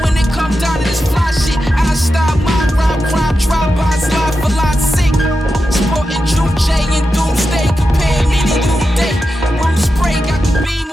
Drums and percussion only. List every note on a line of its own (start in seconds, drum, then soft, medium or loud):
0.04 kick loud
0.24 closed hi-hat medium
0.65 open hi-hat loud
0.85 snare loud
0.85 clap medium
1.06 closed hi-hat medium
1.16 kick loud
1.16 low woodblock medium
1.37 kick medium
1.47 closed hi-hat medium
1.57 low woodblock medium
1.67 kick loud
1.87 closed hi-hat medium
1.87 low woodblock medium
2.28 kick loud
2.28 open hi-hat medium
2.28 low woodblock medium
2.49 snare loud
2.49 clap loud
2.69 kick medium
2.69 closed hi-hat medium
2.80 snare soft
2.89 low woodblock medium
3.00 closed hi-hat soft
3.10 closed hi-hat medium
3.30 kick loud
3.51 closed hi-hat medium
3.92 open hi-hat medium
4.12 snare loud
4.12 clap loud
4.32 closed hi-hat medium
4.43 kick loud
4.43 low woodblock medium
4.63 kick medium
4.73 closed hi-hat medium
4.84 low woodblock medium
4.93 kick loud
5.14 closed hi-hat medium
5.14 low woodblock medium
5.55 kick loud
5.55 open hi-hat medium
5.55 low woodblock medium
5.75 snare loud
5.75 clap medium
5.96 kick medium
5.96 closed hi-hat medium
6.16 low woodblock medium
6.36 closed hi-hat medium
6.57 kick loud
6.77 closed hi-hat medium
7.18 open hi-hat medium
7.38 snare loud
7.38 clap medium
7.59 closed hi-hat medium
7.69 kick loud
7.69 low woodblock medium
7.90 kick medium
8.00 closed hi-hat medium
8.10 low woodblock medium
8.20 kick loud
8.40 closed hi-hat medium
8.40 low woodblock medium
8.81 kick loud
8.81 open hi-hat medium
8.81 low woodblock medium
9.02 snare loud
9.02 clap medium
9.22 kick medium
9.22 closed hi-hat medium
9.42 low woodblock medium
9.63 closed hi-hat medium
9.83 kick loud
9.83 ride medium
10.04 closed hi-hat medium
10.24 ride medium
10.45 open hi-hat loud